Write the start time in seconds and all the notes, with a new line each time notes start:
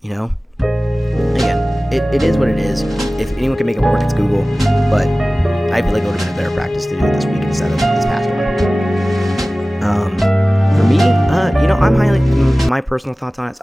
0.58 A#1 D#3 G#4 D#5, brush sweep
0.63 G#4 C5
1.13 D#3 A#3 C#4
1.19 G#4
1.38 F5, snare, hi-hat pedal
1.96 C#5
2.19 F1, brush sweep, snare
2.23 D#4 G#4 C5
2.75 C#4 D#4 A#4
2.99 snare, hi-hat pedal
3.54 muted upright bass stroke
3.78 A#1 B2 D3 A#3 B3 G#4, brush sweep
3.83 B4 D5 G#5
4.58 G#1, snare, hi-hat pedal
4.65 F5
5.20 D#5
5.38 F2, brush sweep
5.45 F4 G#4 D5
6.19 snare, hi-hat pedal
6.72 muted upright bass stroke
6.98 D#2 C#3 D#3 G#3 C#4 F#4 D#5 F5, brush sweep
7.03 F#4 G#4
7.78 A#2 F5, snare, hi-hat pedal
8.39 C#5
8.58 F#2 G#3 A#3, brush sweep, snare
8.62 F#4 G#4 D#5
9.38 F2, snare, hi-hat pedal
10.17 G2 F3 A#3 D4 G4, brush sweep, snare
10.22 A#4 E5
10.71 D3 G3 A#3
10.77 F4
10.99 F5, snare, hi-hat pedal
11.26 F2
11.52 C#2 D5
11.77 C2 C3 E3 C#5, brush sweep
11.82 C3 A#3 C#4 E4 A#4
12.59 E4, snare, hi-hat pedal